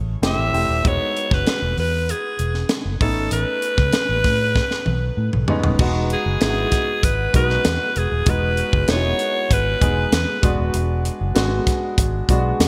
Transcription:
Already playing: A1 A3 C#4 E4 G#4
0.22 F1 A3 C4 E4 G4, snare, closed hi-hat
0.26 E5
0.38 A1
0.53 E1 A3 C4 E4 G4, open hi-hat
0.69 D#1
0.83 E1 G#3 B3 D#4 F#4, kick, closed hi-hat
0.88 C#5
1.17 closed hi-hat
1.31 F#1 B4, kick, snare
1.47 snare, closed hi-hat
1.62 E1
1.77 E2 B4, open hi-hat
2.09 G#4, closed hi-hat
2.39 E1, closed hi-hat
2.54 snare
2.69 snare, closed hi-hat
2.85 F#1
3.00 A1 A3 B3 C#4 D#4 A4, kick, open hi-hat
3.16 G#1
3.31 A1 B4, closed hi-hat
3.62 closed hi-hat
3.78 C#2, kick, snare
3.93 snare, closed hi-hat
4.09 A1
4.24 A2, kick, snare, open hi-hat
4.56 kick, snare
4.71 snare
4.86 B1, high tom
5.17 A2
5.33 B1, mid tom
5.48 G#3 B3 C#4 D#4, floor tom
5.64 D#1, floor tom
5.79 E1 G#3 B3 D#4 F#4, kick, crash
6.10 G#4, closed hi-hat
6.26 F#1
6.40 G#1 G#3 B3 D#4 E4 G#4, snare, closed hi-hat
6.47 F#4
6.72 kick, snare, closed hi-hat
7.03 G#1 B4, kick, closed hi-hat
7.33 B1 G#3 B3 D#4 F#4 B4, kick, closed hi-hat
7.50 snare
7.65 E2, snare, closed hi-hat
7.96 E1 G#4, closed hi-hat
8.12 D#1
8.26 E1 G#3 B3 D#4 F#4 B4, kick, closed hi-hat
8.57 closed hi-hat
8.73 F#1, kick
8.88 E1 G#3 B3 D#4 E4 C#5, snare, closed hi-hat
8.96 F#4
9.19 closed hi-hat
9.51 G#1 B4, kick, closed hi-hat
9.80 E1 G#3 B3 D#4 G#4, kick, closed hi-hat
10.12 E2 B4, snare, closed hi-hat
10.42 E1 G#3 B3 D4 F#4, kick, closed hi-hat
10.59 D#1
10.74 E1, closed hi-hat
11.05 closed hi-hat
11.21 F#1
11.35 G#1 G#3 B3 D4 F#4, snare, closed hi-hat
11.67 kick, snare, closed hi-hat
11.98 G#1, kick, closed hi-hat
12.28 B1 G#3 B3 D4 F#4, kick, closed hi-hat
12.60 E2, snare, closed hi-hat

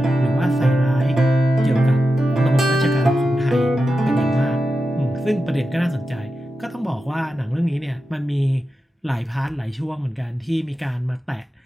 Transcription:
Already playing: E3 A3 D4
0.04 C3 E4
0.42 D4
0.62 C3
1.00 E4
1.16 C3 E4
1.57 A3
1.75 C3
2.17 D4
2.36 C3 E4
2.59 G4
2.81 D4
3.05 C#3 F4
3.51 B3
3.77 C3
3.87 E3
3.98 A3
4.07 D4
4.17 E4

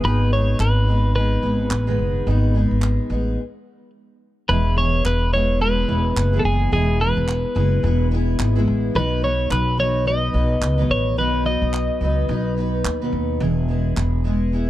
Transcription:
Already playing: G#4
0.03 G#1 G#2 D#3 G#3 B3 D#4 G#4 B4
0.31 G#3 B3 D#4 G#4 C#5
0.60 G#1 B4, clap
0.87 G#3 B3 D#4 G#4
1.15 G#3 B3 D#4 G#4 B4
1.42 G#1 G#3 B3 D#4 G#4
1.71 A1, clap
1.87 G#2 D#3 G#3 B3 D#4 G#4
1.99 F#1
2.27 G#1 G#2 D#3 G#3 B3 D#4 G#4
2.54 G#3 B3 D#4 G#4
2.71 G#1
2.82 clap
3.10 A1 G#3 B3 D#4 G#4
4.49 E1 E3 G#3 B3 E4 G#4 B4
4.76 G#3 B3 E4 G#4 C#5
5.05 E1 B4, clap
5.32 G#3 B3 E4 G#4 C#5
5.60 G#3 B3 E4 G#4 B4
5.88 E1 G#3 B3 E4 G#4
6.16 F#1, clap
6.33 E3 G#3 B3 E4 G#4
6.39 A4
6.44 F#1 G#4
6.72 E1 E3 G#3 B3 E4 G#4
6.99 G#3 B3 E4 G#4 B4
7.17 E1
7.28 clap
7.55 F#1 G#3 B3 E4 G#4
7.83 E1 G#3 B3 E4 G#4
8.11 G#3 B3 E4 G#4
8.39 G#1, clap
8.55 E3 G#3 B3 E4 G#4
8.67 A1
8.94 B1 B2 D#3 F#3 B3 D#4 B4
9.22 F#3 B3 D#4 B4 C#5
9.51 B1 B4, clap
9.78 F#3 B3 D#4 B4 C#5
10.05 F#3 B3 D#4 B4 D#5
10.33 B1 F#3 B3 D#4 B4
10.61 C#2, clap
10.78 B2 D#3 F#3 B3 D#4 B4
10.89 A1 C#5
11.17 B1 B2 D#3 F#3 B3 D#4 B4
11.45 F#3 B3 D#4 B4 D#5
11.62 B1
11.74 clap
12.01 C#2 F#3 B3 D#4 B4
12.28 B1 F#3 B3 D#4 B4
12.57 F#3 B3 D#4 B4
12.85 D#2, clap
13.01 B2 D#3 F#3 B3 D#4 B4
13.12 D#2
13.40 E1 E3 G#3 B3 E4 G#4
13.68 G#3 B3 E4 G#4
13.97 E1, clap
14.24 G#3 B3 E4 G#4
14.52 G#3 B3 E4 G#4

